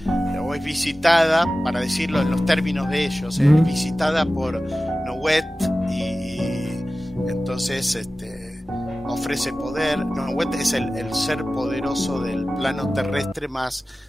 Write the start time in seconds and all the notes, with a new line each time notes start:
Already playing: B3 E4
0.06 F#2 F#3 A#3 C#4 F#5
1.43 F#2 F#3 A#3 C#4 A#5
2.13 B1 F#3 B3 D4 B5
2.83 G5
3.49 B1 F#3 B3 D4 F#5
4.17 E2 G3 C#4
4.53 C#5
4.72 E5
4.88 F#5
5.25 G5
5.60 F#2 F#3 A#3 C#4 E5
6.00 C#5
6.37 B2 F#3 B3 D4 C#5
7.16 B2 F#3 B3 D4 B4
8.68 A#2 F#5
8.86 C#5
9.05 C#4 F#5 C#6
9.22 A#3
9.40 C#4 C#6
9.58 D4 C#5
9.77 C#4 F#5 C#6
9.94 F#3 A#3
10.11 C#6
10.29 C#4 C#5
10.45 D4 F#5 C#6
10.61 A#3
10.77 A2 F#5
10.94 C#5
11.12 C#4 F#5 C#6
11.29 A3
11.46 C#4 C#6
11.64 D4 C#5
11.81 C#4 F#5 C#6
11.98 F#3 A3
12.15 C#6
12.31 C#4 C#5
12.48 D4 F#5 C#6
12.65 A3
12.82 G2 E5
12.99 B4
13.17 E5 E6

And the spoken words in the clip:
o es visitada, para decirlo en los términos de ellos, es visitada por Nowet y, entonces este, ofrece poder. Nowet es el, el, ser poderoso del plano terrestre más